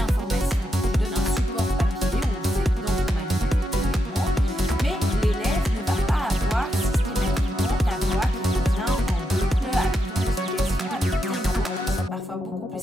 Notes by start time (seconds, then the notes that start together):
Already playing: F#3 C#4 F#4 F#5
0.08 F#3 B4, kick, closed hi-hat, ride, cabasa
0.19 A#3 C#4, closed hi-hat
0.30 F#1 F#3 B4, open hi-hat, ride, cabasa
0.40 F#1 C#4 F#4, closed hi-hat, cabasa
0.51 G3, kick, clap, closed hi-hat, cabasa
0.62 F#3, closed hi-hat
0.73 F#2 F#3 C#4, open hi-hat, ride, cabasa
0.83 F#1 A#3 F#4, closed hi-hat, cabasa
0.94 F#3 C#4, kick, closed hi-hat, ride, cabasa
1.05 F#4, open hi-hat
1.16 F#1 G3, open hi-hat, ride, cabasa
1.26 F#1 F#3, clap, closed hi-hat, cabasa
1.37 F#3, kick, clap, closed hi-hat, ride, cabasa
1.48 A#3, closed hi-hat
1.58 F#2 F#3, open hi-hat, ride, cabasa
1.69 F#1 F#4, closed hi-hat, cabasa
1.80 G3 C#5, kick, closed hi-hat, ride, cabasa
1.91 F#3 F#4, closed hi-hat
2.01 F#1 F#3 C#5, open hi-hat, ride, cabasa
2.12 F#1 A#3 F#4, closed hi-hat, cabasa
2.23 F#3 F#4, kick, clap, closed hi-hat, ride, cabasa
2.34 F#4, closed hi-hat
2.44 F#2 G3 F#4, open hi-hat, ride, cabasa
2.55 F#1 F#3 G4 E5, closed hi-hat, cabasa
2.66 F#3 F#4, kick, closed hi-hat, ride, cabasa
2.76 A#3 F#4, closed hi-hat
2.87 F#1 F#3, open hi-hat, ride, cabasa
2.98 F#1 F#4, closed hi-hat, cabasa
3.09 G3, kick, clap, closed hi-hat, ride, cabasa
3.19 F#3, closed hi-hat
3.30 F#2 F#3, open hi-hat, ride, cabasa
3.41 F#1 A#3, closed hi-hat, cabasa
3.52 F#3 B4, kick, closed hi-hat, ride, cabasa
3.62 C#4 F#4, closed hi-hat
3.72 F#1 G3 B4, open hi-hat, ride, cabasa
3.83 F#1 F#3 C#4, closed hi-hat, cabasa
3.94 F#3 C#4, kick, clap, closed hi-hat, ride, cabasa
4.05 A#3, closed hi-hat
4.16 F#2 F#3 C#4, open hi-hat, ride, cabasa
4.26 F#1 F#4, closed hi-hat, cabasa
4.37 G3 C#4, kick, closed hi-hat, ride, cabasa
4.48 F#3 E4, open hi-hat
4.58 F#1 F#3, open hi-hat, ride, cabasa
4.69 C#2 A#3, clap, closed hi-hat, cabasa
4.80 F#3, kick, clap, closed hi-hat, ride, cabasa
4.91 F#4, closed hi-hat
5.01 F#2 G3, open hi-hat, ride, cabasa
5.12 F#1 F#3, closed hi-hat, cabasa
5.23 F#3 B3 C#5, kick, closed hi-hat, ride, cabasa
5.34 F#4, closed hi-hat
5.44 F#1 G3 C#5, open hi-hat, ride, cabasa
5.55 F#1 F#3 F#4, closed hi-hat, cabasa
5.66 F#3 F#4, kick, clap, closed hi-hat, ride, cabasa
5.76 A#3, closed hi-hat
5.87 F#2 F#3 F#4, open hi-hat, ride, cabasa
5.98 F#1 F#4 G4, closed hi-hat, cabasa
6.09 G3 F#4, kick, closed hi-hat, ride, cabasa
6.19 F#3 F#4, closed hi-hat
6.30 F#1 F#3, open hi-hat, ride, cabasa
6.41 F#1 A#3, closed hi-hat, cabasa
6.51 F#3, kick, clap, closed hi-hat, cabasa
6.62 F#4, closed hi-hat
6.73 F#2 G3, open hi-hat, ride, cabasa
6.84 F#1 F#3, closed hi-hat, cabasa
6.94 F#3 B4, kick, closed hi-hat, ride, cabasa
7.05 A#3 C#4, closed hi-hat
7.16 F#1 F#3 B4, open hi-hat, ride, cabasa
7.26 F#1 C#4 F#4, closed hi-hat, cabasa
7.37 G3 C#4, kick, clap, closed hi-hat, cabasa
7.48 F#3, closed hi-hat
7.59 F#2 F#3 C#4, open hi-hat, ride, cabasa
7.69 F#1 A#3 F#4, closed hi-hat, cabasa
7.80 F#3 C#4, kick, closed hi-hat, ride, cabasa
7.91 F#4, open hi-hat
8.01 F#1 G3, open hi-hat, ride, cabasa
8.12 F#1 F#3, clap, closed hi-hat, cabasa
8.23 F#3, kick, clap, closed hi-hat, ride, cabasa
8.34 A#3, closed hi-hat
8.44 F#2 F#3, open hi-hat, ride, cabasa
8.55 F#1 F#4, closed hi-hat, cabasa
8.66 G3 C#5, kick, closed hi-hat, ride, cabasa
8.76 F#3 F#4, closed hi-hat
8.87 F#1 F#3 C#5, open hi-hat, ride, cabasa
8.98 F#1 A#3 F#4, cabasa
9.09 F#3, kick, clap, closed hi-hat, cabasa
9.19 F#4, closed hi-hat
9.30 F#2 G3 F#4, open hi-hat, ride, cabasa
9.41 F#1 F#3 G4, closed hi-hat, cabasa
9.51 F#3 F#4, kick, closed hi-hat, ride, cabasa
9.62 A#3 F#4, closed hi-hat
9.73 F#1 F#3, open hi-hat, ride, cabasa
9.83 F#1 F#4, closed hi-hat, cabasa
9.94 G3, kick, clap, closed hi-hat, cabasa
10.05 F#3, closed hi-hat
10.16 F#2 F#3, open hi-hat, ride, cabasa
10.26 F#1 A#3, closed hi-hat, cabasa
10.37 F#3 C#5, closed hi-hat, ride, cabasa
10.48 F#4, closed hi-hat
10.58 F#1 G3 C#5, open hi-hat, ride, cabasa
10.69 F#1 F#3 F#4, closed hi-hat, cabasa
10.80 F#3 F#4, clap, closed hi-hat, ride, cabasa
10.91 A#3, closed hi-hat
11.01 F#2 F#3 F#4, open hi-hat, ride, cabasa
11.12 F#1 F#4 E5, closed hi-hat, cabasa
11.23 G3 F#4, closed hi-hat, ride, cabasa
11.34 F#3 F#5, open hi-hat
11.44 F#1 F#3, open hi-hat, ride, cabasa
11.55 F#1 A#3, clap, closed hi-hat, cabasa
11.66 F#3, clap, closed hi-hat, ride, cabasa
11.76 F#4, closed hi-hat
11.87 F#1 G3, open hi-hat, ride, cabasa
11.98 F#2 F#3, closed hi-hat, cabasa
12.09 F#3 C#4 C#5, crash
12.19 F#4
12.30 G3 C#5
12.41 F#3 F#4 F#5
12.48 F#3 F#4
12.62 A#3
12.73 F#3 F#4